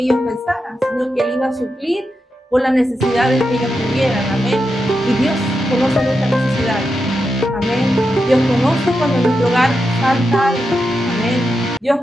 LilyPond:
<<
  \new Staff \with { instrumentName = "Steel pan" } { \time 4/4 \key c \dorian \tempo 4 = 82 bes'4 c''8 d''4. r4 | g'8 bes'4. a'8 g'4 r8 | ees''8 c''4. bes'8. a'16 g'8. r16 | f'8 a'4. g'8 f'4 r8 | }
  \new Staff \with { instrumentName = "Distorted electric guitar" } { \clef bass \time 4/4 \key c \dorian r1 | <c, g, c g ees'>8. <c g ees'>16 <c, g, c g ees'>8 <g, c g ees'>8. <c g ees'>16 <g, c g ees'>8 <c, g, c g ees'>16 <c g ees'>8 <c g ees'>16 | <c, g, c g ees'>8. <c g ees'>16 <c, g, c g ees'>8 <g, c g ees'>8. <c g ees'>16 <g, c g ees'>8 <c, g, c g ees'>16 <c g ees'>8 <c g ees'>16 | <bes, f bes d' f' bes'>8. <bes d' f' bes'>16 <bes, f bes d' f' bes'>8 <bes d' f' bes'>8. <bes d' f' bes'>16 <bes d' f' bes'>8 <bes, f bes d' f' bes'>16 <bes d' f' bes'>8 <bes d' f' bes'>16 | }
>>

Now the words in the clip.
ellos pensaran, sino que él iba a suplir por las necesidades que ellos tuvieran. Amén. Y Dios conoce nuestras necesidades. Amén. Dios conoce cuando en nuestro hogar falta algo. Amén. Dios